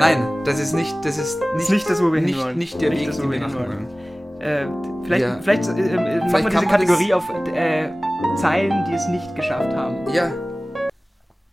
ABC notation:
X:1
M:4/4
L:1/8
Q:"Swing" 1/4=88
K:Bbdor
V:1 name="Grand piano"
c E G B c A z2 | z8 | z =e g a =a c f a | b g f e =e G B d |]
V:2 name="Grand piano"
[A,,A,Cg]8 | [F,,F,=A,E]4- [F,,F,A,E] [G,CF]3 | [B,,F,=A,=D]4- [B,,F,A,D] [F,C]3 | [G,,F,B,D]4 [C,G,B,=E]4 |]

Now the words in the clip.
nein, das ist nicht, das ist nicht, Ist nicht das, wo wir nicht, hinwollen. nicht der Nicht Weg, das, wo den wir hinwollen. wollen. Äh, vielleicht Ja. vielleicht, äh, äh, machen wir diese Kategorie auf äh, Zeilen, die es nicht geschafft haben. Ja.